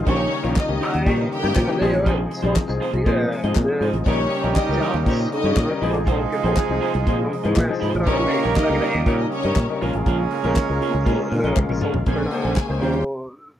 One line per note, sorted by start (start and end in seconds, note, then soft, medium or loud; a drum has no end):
0.00 4.02 D#4 medium
0.06 0.26 A#1 loud
0.06 1.80 C#3 medium
0.06 0.37 D#3 medium
0.06 1.80 G3 medium
0.06 0.37 A#3 medium
0.06 1.80 A#3 medium
0.06 0.54 C#4 loud
0.06 0.37 C#4 medium
0.06 0.27 D#4 loud
0.06 0.19 G4 loud
0.06 0.38 G4 medium
0.06 0.54 C#5 loud
0.06 0.18 C#5 loud
0.06 kick loud
0.06 closed hi-hat medium
0.19 muted clean electric guitar stroke soft
0.32 muted clean electric guitar stroke soft
0.32 open hi-hat medium
0.43 0.54 A#1 medium
0.43 0.64 D#3 medium
0.43 0.64 A#3 medium
0.43 0.64 C#4 medium
0.43 0.56 D#4 medium
0.43 0.64 F4 medium
0.43 0.56 G4 medium
0.43 0.56 C#5 medium
0.43 closed hi-hat soft
0.56 1.04 D#4 medium
0.56 1.04 D#5 loud
0.56 muted clean electric guitar stroke soft
0.56 kick loud
0.56 snare loud
0.56 clap loud
0.56 clap medium
0.56 closed hi-hat medium
0.68 0.78 C#2 medium
0.68 0.99 D#3 medium
0.68 0.99 A#3 medium
0.68 0.99 C#4 medium
0.68 0.99 G4 medium
0.68 muted clean electric guitar stroke soft
0.81 0.96 D#4 medium
0.81 0.94 G4 medium
0.81 0.93 C#5 medium
0.81 open hi-hat medium
0.94 1.04 D#2 medium
0.94 muted clean electric guitar stroke soft
0.94 closed hi-hat soft
1.06 1.25 A#2 loud
1.06 1.36 D#3 medium
1.06 1.36 A#3 medium
1.06 1.16 C#4 medium
1.06 1.37 C#4 medium
1.06 1.21 D#4 medium
1.06 1.18 G4 medium
1.06 1.37 G4 medium
1.06 1.17 C#5 medium
1.06 1.17 C#5 loud
1.06 kick loud
1.06 closed hi-hat medium
1.18 1.29 D#4 medium
1.18 1.29 D#5 medium
1.18 muted clean electric guitar stroke medium
1.31 1.79 G4 loud
1.31 1.78 G5 loud
1.31 muted clean electric guitar stroke soft
1.31 open hi-hat medium
1.43 1.53 G2 medium
1.43 1.64 D#3 medium
1.43 1.64 A#3 medium
1.43 1.64 C#4 medium
1.43 1.56 D#4 soft
1.43 1.64 G4 loud
1.43 1.56 G4 medium
1.43 1.55 D#5 soft
1.43 closed hi-hat soft
1.55 1.66 A#2 loud
1.55 kick loud
1.55 snare loud
1.55 clap loud
1.55 clap medium
1.55 closed hi-hat medium
1.68 1.81 D#3 medium
1.68 1.81 A#3 medium
1.68 1.82 C#4 medium
1.68 1.82 G4 loud
1.68 muted clean electric guitar stroke medium
1.80 1.94 A#1 medium
1.80 4.04 C3 medium
1.80 2.31 F3 loud
1.80 4.04 F3 medium
1.80 4.05 G#3 medium
1.80 2.31 C4 medium
1.80 2.32 D#4 medium
1.80 1.95 F4 medium
1.80 1.93 G#4 medium
1.80 2.32 G#4 loud
1.80 1.92 C5 medium
1.80 open hi-hat medium
1.93 2.06 A1 medium
1.93 muted clean electric guitar stroke medium
1.93 closed hi-hat medium
2.05 2.25 A#1 loud
2.05 2.20 F4 loud
2.05 2.18 G#4 loud
2.05 2.17 C5 loud
2.05 kick loud
2.05 closed hi-hat medium
2.18 muted clean electric guitar stroke soft
2.30 muted clean electric guitar stroke soft
2.30 open hi-hat medium
2.42 2.53 A#1 loud
2.42 2.63 F3 medium
2.42 2.64 C4 medium
2.42 2.64 D#4 medium
2.42 2.54 F4 medium
2.42 2.55 G#4 medium
2.42 2.64 G#4 loud
2.42 2.55 C5 medium
2.42 closed hi-hat soft
2.55 muted clean electric guitar stroke soft
2.55 kick loud
2.55 snare loud
2.55 clap loud
2.55 clap medium
2.55 closed hi-hat medium
2.68 2.78 C2 medium
2.68 2.98 F3 medium
2.68 2.99 C4 medium
2.68 2.99 D#4 medium
2.68 2.99 G#4 medium
2.68 muted clean electric guitar stroke medium
2.80 2.95 F4 medium
2.80 2.93 G#4 medium
2.80 2.92 C5 medium
2.80 open hi-hat medium
2.93 3.03 C2 medium
2.93 muted clean electric guitar stroke soft
2.93 closed hi-hat soft
3.05 3.25 A#2 loud
3.05 3.36 F3 medium
3.05 3.36 C4 medium
3.05 3.36 D#4 medium
3.05 3.20 F4 medium
3.05 3.18 G#4 medium
3.05 3.37 G#4 medium
3.05 3.17 C5 medium
3.05 kick loud
3.05 closed hi-hat medium
3.18 muted clean electric guitar stroke soft
3.31 muted clean electric guitar stroke soft
3.31 open hi-hat medium
3.43 3.53 G#2 loud
3.43 3.64 F3 medium
3.43 3.56 C4 medium
3.43 3.57 D#4 medium
3.43 3.56 F4 soft
3.43 3.56 G#4 medium
3.43 3.55 D#5 medium
3.43 closed hi-hat medium
3.55 3.66 A#2 loud
3.55 3.81 C4 medium
3.55 3.81 G#4 medium
3.55 kick loud
3.55 snare loud
3.55 clap loud
3.55 clap medium
3.55 closed hi-hat medium
3.69 muted clean electric guitar stroke medium
3.81 3.90 G#2 medium
3.81 4.05 D#4 medium
3.81 3.96 F4 medium
3.81 3.94 G#4 medium
3.81 4.29 C5 medium
3.81 3.93 C5 medium
3.81 open hi-hat medium
3.93 4.03 A1 medium
3.93 muted clean electric guitar stroke medium
3.93 closed hi-hat medium
4.06 4.25 A#1 loud
4.06 5.80 C#3 medium
4.06 5.79 G3 medium
4.06 4.36 G3 medium
4.06 5.54 G3 medium
4.06 5.79 A#3 medium
4.06 4.53 C#4 loud
4.06 4.37 C#4 medium
4.06 5.54 C#4 medium
4.06 9.77 D#4 medium
4.06 5.54 D#4 medium
4.06 4.21 D#4 medium
4.06 4.37 D#4 medium
4.06 5.54 G4 loud
4.06 4.19 G4 loud
4.06 4.37 A#4 medium
4.06 4.53 C#5 loud
4.06 4.18 C#5 medium
4.06 kick loud
4.06 closed hi-hat medium
4.19 muted clean electric guitar stroke medium
4.30 muted clean electric guitar stroke soft
4.30 open hi-hat medium
4.43 4.53 A#1 medium
4.43 4.64 G3 medium
4.43 4.64 C#4 medium
4.43 4.64 D#4 medium
4.43 4.56 D#4 medium
4.43 4.56 G4 medium
4.43 4.65 A#4 medium
4.43 4.55 C#5 medium
4.43 closed hi-hat soft
4.56 5.04 D#4 medium
4.56 5.04 D#5 medium
4.56 muted clean electric guitar stroke medium
4.56 kick loud
4.56 snare loud
4.56 clap loud
4.56 clap medium
4.56 closed hi-hat medium
4.69 4.78 C#2 medium
4.69 4.99 G3 medium
4.69 4.99 C#4 medium
4.69 5.00 D#4 medium
4.69 5.00 A#4 loud
4.69 muted clean electric guitar stroke soft
4.81 4.96 D#4 medium
4.81 4.95 G4 medium
4.81 4.93 C#5 loud
4.81 open hi-hat medium
4.94 5.03 D#2 medium
4.94 muted clean electric guitar stroke soft
4.94 closed hi-hat medium
5.06 5.25 A#2 loud
5.06 5.37 G3 medium
5.06 5.16 C#4 medium
5.06 5.37 C#4 medium
5.06 5.21 D#4 medium
5.06 5.37 D#4 medium
5.06 5.19 G4 medium
5.06 5.37 C5 loud
5.06 5.16 C#5 medium
5.06 5.19 C#5 medium
5.06 kick loud
5.06 closed hi-hat medium
5.19 5.29 D#4 medium
5.19 5.29 D#5 medium
5.19 muted clean electric guitar stroke medium
5.32 5.79 D#4 loud
5.32 5.79 D#5 loud
5.32 muted clean electric guitar stroke soft
5.32 open hi-hat medium
5.43 5.53 G2 medium
5.43 5.64 G3 medium
5.43 5.64 C#4 medium
5.43 5.64 D#4 medium
5.43 5.55 D#4 soft
5.43 5.56 G4 medium
5.43 5.65 C#5 medium
5.43 5.56 D#5 medium
5.43 closed hi-hat soft
5.56 5.66 A#2 loud
5.56 muted clean electric guitar stroke soft
5.56 kick loud
5.56 snare loud
5.56 clap loud
5.56 clap medium
5.56 closed hi-hat medium
5.69 5.82 G3 medium
5.69 5.82 C#4 medium
5.69 5.81 D#4 medium
5.69 5.82 A#4 loud
5.69 muted clean electric guitar stroke medium
5.81 5.94 A#1 medium
5.81 8.04 C3 medium
5.81 8.04 F3 medium
5.81 6.32 F3 loud
5.81 7.78 G#3 medium
5.81 8.04 G#3 medium
5.81 6.32 C4 medium
5.81 7.78 D#4 medium
5.81 6.32 D#4 medium
5.81 6.01 F4 medium
5.81 7.77 F4 medium
5.81 7.78 G#4 loud
5.81 5.94 G#4 medium
5.81 6.33 G#4 loud
5.81 5.93 C5 medium
5.81 open hi-hat medium
5.94 6.07 A1 medium
5.94 muted clean electric guitar stroke medium
5.94 closed hi-hat medium
6.06 6.26 A#1 loud
6.06 6.21 F4 medium
6.06 6.19 G#4 loud
6.06 6.18 C5 loud
6.06 kick loud
6.06 closed hi-hat medium
6.19 muted clean electric guitar stroke soft
6.31 muted clean electric guitar stroke soft
6.31 open hi-hat medium
6.44 6.53 A#1 loud
6.44 6.64 F3 medium
6.44 6.64 C4 medium
6.44 6.65 D#4 medium
6.44 6.55 F4 soft
6.44 6.56 G#4 medium
6.44 6.65 G#4 loud
6.44 6.55 C5 medium
6.44 closed hi-hat soft
6.56 muted clean electric guitar stroke soft
6.56 kick loud
6.56 snare loud
6.56 clap loud
6.56 clap medium
6.56 closed hi-hat medium
6.68 6.79 C2 medium
6.68 6.99 F3 medium
6.68 7.00 C4 medium
6.68 7.00 D#4 medium
6.68 7.00 G#4 medium
6.68 muted clean electric guitar stroke soft
6.81 6.96 F4 medium
6.81 6.94 G#4 medium
6.81 6.93 C5 medium
6.81 open hi-hat medium
6.94 7.04 C2 loud
6.94 muted clean electric guitar stroke medium
6.94 closed hi-hat soft
7.06 7.26 A#2 loud
7.06 7.37 F3 medium
7.06 7.37 C4 medium
7.06 7.37 D#4 medium
7.06 7.21 F4 medium
7.06 7.19 G#4 medium
7.06 7.38 G#4 loud
7.06 7.18 C5 medium
7.06 kick loud
7.06 closed hi-hat medium
7.19 muted clean electric guitar stroke soft
7.31 muted clean electric guitar stroke soft
7.31 open hi-hat medium
7.44 7.54 G#2 loud
7.44 7.64 F3 medium
7.44 7.64 C4 medium
7.44 7.65 D#4 medium
7.44 7.56 F4 medium
7.44 7.56 G#4 medium
7.44 7.65 G#4 loud
7.44 7.55 D#5 medium
7.44 closed hi-hat medium
7.56 7.66 A#2 loud
7.56 kick loud
7.56 snare loud
7.56 clap loud
7.56 clap medium
7.56 closed hi-hat medium
7.68 7.99 F3 loud
7.68 8.00 C4 medium
7.68 8.00 D#4 medium
7.68 8.00 G#4 loud
7.68 muted clean electric guitar stroke soft
7.80 7.91 G#2 medium
7.80 8.00 F4 medium
7.80 7.94 G#4 medium
7.80 7.92 C5 medium
7.80 open hi-hat medium
7.94 8.07 A1 loud
7.94 muted clean electric guitar stroke soft
7.94 closed hi-hat medium
8.06 8.25 A#1 loud
8.06 12.03 C#3 medium
8.06 8.36 G3 medium
8.06 9.80 G3 medium
8.06 12.03 A#3 medium
8.06 9.54 A#3 loud
8.06 8.53 C#4 loud
8.06 8.37 C#4 medium
8.06 8.21 D#4 medium
8.06 9.54 D#4 medium
8.06 8.37 D#4 medium
8.06 8.18 G4 loud
8.06 9.54 G4 loud
8.06 9.54 A#4 loud
8.06 8.37 A#4 loud
8.06 8.53 C#5 loud
8.06 8.17 C#5 loud
8.06 kick loud
8.06 closed hi-hat medium
8.18 muted clean electric guitar stroke soft
8.31 muted clean electric guitar stroke soft
8.31 open hi-hat medium
8.43 8.54 A#1 medium
8.43 8.64 G3 medium
8.43 8.64 C#4 medium
8.43 8.55 D#4 medium
8.43 8.65 D#4 medium
8.43 8.55 G4 medium
8.43 8.65 A#4 loud
8.43 8.55 C#5 medium
8.43 closed hi-hat soft
8.56 9.04 D#4 medium
8.56 9.04 D#5 medium
8.56 muted clean electric guitar stroke soft
8.56 kick loud
8.56 snare loud
8.56 clap loud
8.56 clap medium
8.56 closed hi-hat medium
8.69 8.79 C#2 medium
8.69 8.99 G3 medium
8.69 8.99 C#4 medium
8.69 9.00 D#4 medium
8.69 9.00 A#4 loud
8.69 muted clean electric guitar stroke soft
8.81 8.96 D#4 medium
8.81 8.94 G4 medium
8.81 8.93 C#5 medium
8.81 open hi-hat medium
8.93 9.04 D#2 medium
8.93 muted clean electric guitar stroke medium
8.93 closed hi-hat soft
9.06 9.25 A#2 loud
9.06 9.36 G3 medium
9.06 9.17 C#4 medium
9.06 9.37 C#4 medium
9.06 9.21 D#4 medium
9.06 9.37 D#4 medium
9.06 9.20 G4 medium
9.06 9.37 A#4 medium
9.06 9.17 C#5 medium
9.06 9.18 C#5 medium
9.06 kick loud
9.06 closed hi-hat medium
9.19 9.29 D#4 medium
9.19 9.29 D#5 medium
9.19 muted clean electric guitar stroke soft
9.31 9.78 C#4 loud
9.31 9.78 C#5 loud
9.31 muted clean electric guitar stroke soft
9.31 open hi-hat medium
9.43 9.54 G2 loud
9.43 9.64 G3 medium
9.43 9.64 C#4 medium
9.43 9.64 D#4 medium
9.43 9.56 D#4 soft
9.43 9.56 G4 medium
9.43 9.65 A#4 loud
9.43 9.55 D#5 medium
9.43 closed hi-hat medium
9.56 9.66 A#2 loud
9.56 kick loud
9.56 snare loud
9.56 clap medium
9.56 clap loud
9.56 closed hi-hat medium
9.69 9.82 G3 medium
9.69 9.80 C#4 medium
9.69 9.82 D#4 medium
9.69 9.81 A#4 medium
9.69 muted clean electric guitar stroke medium
9.81 9.91 A#1 medium
9.81 10.31 G#3 medium
9.81 12.04 G#3 medium
9.81 10.31 C#4 medium
9.81 11.78 C#4 medium
9.81 12.04 F4 medium
9.81 9.96 F4 medium
9.81 10.32 F4 medium
9.81 11.78 G#4 medium
9.81 9.94 G#4 medium
9.81 11.78 A#4 medium
9.81 10.32 A#4 loud
9.81 11.78 C#5 medium
9.81 9.93 C#5 medium
9.81 open hi-hat medium
9.93 10.04 A1 medium
9.93 muted clean electric guitar stroke soft
9.93 closed hi-hat medium
10.06 10.25 A#1 loud
10.06 10.21 F4 loud
10.06 10.19 G#4 medium
10.06 10.18 C#5 loud
10.06 kick loud
10.06 closed hi-hat medium
10.19 muted clean electric guitar stroke soft
10.31 muted clean electric guitar stroke soft
10.31 open hi-hat medium
10.43 10.54 A#1 medium
10.43 10.64 G#3 medium
10.43 10.64 C#4 medium
10.43 10.64 F4 medium
10.43 10.55 F4 medium
10.43 10.55 G#4 medium
10.43 10.65 A#4 loud
10.43 10.55 C#5 medium
10.43 closed hi-hat soft
10.56 muted clean electric guitar stroke soft
10.56 kick loud
10.56 snare loud
10.56 clap loud
10.56 clap medium
10.56 closed hi-hat medium
10.68 10.79 C#2 medium
10.68 10.99 G#3 medium
10.68 10.99 C#4 medium
10.68 11.00 F4 medium
10.68 10.99 A#4 medium
10.68 muted clean electric guitar stroke medium
10.81 10.96 F4 medium
10.81 10.94 G#4 medium
10.81 10.92 C#5 medium
10.81 open hi-hat medium
10.93 11.04 C#2 loud
10.93 muted clean electric guitar stroke soft
10.93 closed hi-hat soft
11.05 11.16 A#2 loud
11.05 11.36 G#3 medium
11.05 11.36 C#4 medium
11.05 11.21 F4 medium
11.05 11.37 F4 medium
11.05 11.19 G#4 medium
11.05 11.37 A#4 medium
11.05 11.18 C#5 medium
11.05 kick loud
11.05 closed hi-hat medium
11.19 muted clean electric guitar stroke soft
11.31 11.41 A#2 loud
11.31 muted clean electric guitar stroke soft
11.31 open hi-hat medium
11.43 11.53 A#1 medium
11.43 11.64 G#3 medium
11.43 11.64 C#4 medium
11.43 11.64 F4 medium
11.43 11.57 F4 soft
11.43 11.56 G#4 soft
11.43 11.64 A#4 loud
11.43 11.56 D#5 medium
11.43 closed hi-hat medium
11.56 11.66 C#2 loud
11.56 kick loud
11.56 clap loud
11.56 high tom medium
11.69 11.79 A#1 medium
11.69 11.99 G#3 medium
11.69 12.00 C#4 medium
11.69 12.00 F4 medium
11.69 12.00 A#4 medium
11.69 muted clean electric guitar stroke soft
11.69 mid tom medium
11.81 11.96 F4 medium
11.81 11.94 G#4 medium
11.81 11.93 C#5 medium
11.81 mid tom loud
11.94 12.04 A#1 medium
11.94 muted clean electric guitar stroke soft
11.94 floor tom loud
12.06 12.26 A#1 medium
12.06 12.81 C#3 medium
12.06 12.82 G#3 medium
12.06 12.27 A#3 medium
12.06 12.82 A#3 medium
12.06 12.21 C#4 medium
12.06 12.27 C#4 medium
12.06 12.82 C#4 medium
12.06 12.80 G#4 medium
12.06 12.20 G#4 loud
12.06 12.27 G#4 medium
12.06 12.27 C5 medium
12.06 12.19 C5 loud
12.06 12.80 G#5 medium
12.06 kick loud
12.06 closed hi-hat medium
12.20 muted clean electric guitar stroke soft
12.31 12.62 A#3 medium
12.31 12.62 C#4 medium
12.31 12.63 G#4 medium
12.31 12.63 C5 loud
12.31 muted clean electric guitar stroke soft
12.31 open hi-hat medium
12.45 12.54 A#1 medium
12.45 12.56 C#4 soft
12.45 12.56 G#4 medium
12.45 12.56 C5 medium
12.45 closed hi-hat soft
12.56 muted clean electric guitar stroke soft
12.56 kick loud
12.56 snare loud
12.56 clap loud
12.56 clap medium
12.56 closed hi-hat medium
12.69 12.79 C#2 medium
12.69 12.82 A#3 medium
12.69 12.80 C#4 medium
12.69 12.82 G#4 medium
12.69 12.80 C5 medium
12.69 muted clean electric guitar stroke medium
12.80 13.05 D#2 medium
12.80 13.05 C#3 medium
12.80 13.05 G3 medium
12.80 13.05 C#4 medium
12.80 12.96 C#4 medium
12.80 13.05 F4 medium
12.80 13.05 G4 medium
12.80 12.95 G4 medium
12.80 13.05 C5 medium
12.80 12.94 C5 medium
12.80 13.05 G5 medium
12.80 open hi-hat medium
12.94 muted clean electric guitar stroke soft
12.94 closed hi-hat soft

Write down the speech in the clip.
Nej, nej, men det gör det inte. Så, så blir det. det. Till havs så ruttnar saker bort. Man får mästra de enkla grejerna. mm. Löksopporna och